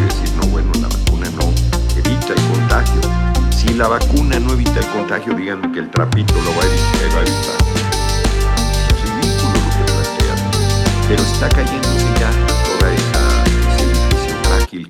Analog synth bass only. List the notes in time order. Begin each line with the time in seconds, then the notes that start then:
0.10 G1
0.42 G1
0.75 G1
1.07 A#1
1.40 A#1
1.72 A#1
2.05 A#1
2.38 A#2
2.70 A#1
3.03 A#1
3.35 A#1
3.68 A#1
4.01 A#1
4.33 A#1
4.66 A#1
6.29 G1
6.62 G1
6.94 G1
7.27 G1
7.60 G2
7.92 G1
8.24 G1
8.57 G1
8.90 G1
9.22 G1
9.55 G1
9.87 G1
10.20 G2
10.53 G1
10.85 G1
11.18 G1
11.51 A#1
11.83 A#1
12.16 A#1
12.49 A#1
12.80 A#2
13.14 A#1
13.46 A#1
13.79 A#1
14.11 A#1
14.44 A#1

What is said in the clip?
decir, no, bueno, la vacuna no evita el contagio. Si la vacuna no evita el contagio, díganme que el trapito lo va a, evitar. Es ridículo lo que plantea. Pero está cayéndose ya todo ese edificio frágil